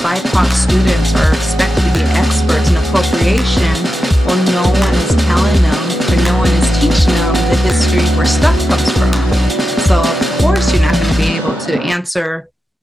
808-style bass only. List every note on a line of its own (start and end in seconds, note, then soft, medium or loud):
0.33 0.68 B1 loud
0.69 0.88 B1 medium
0.87 1.76 A1 medium
1.77 1.94 B1 loud
1.95 3.11 D2 loud
3.21 3.56 B1 medium
3.57 3.73 B1 medium
4.65 4.99 B1 medium
5.10 5.53 D2 loud
5.54 5.71 B1 loud
6.08 6.43 B1 medium
6.44 6.64 B1 medium
6.62 7.51 A1 medium
7.52 7.69 B1 loud
7.70 8.86 D2 loud
8.96 9.31 B1 loud
9.31 9.48 B1 medium
10.39 10.95 B1 loud
10.93 11.10 A1 medium
11.11 11.28 A1 loud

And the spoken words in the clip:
BIPOC students, are expected to be experts in appropriation, well, no one is telling them and no one is teaching them the history where stuff comes from. So of course you're not going to be able to answer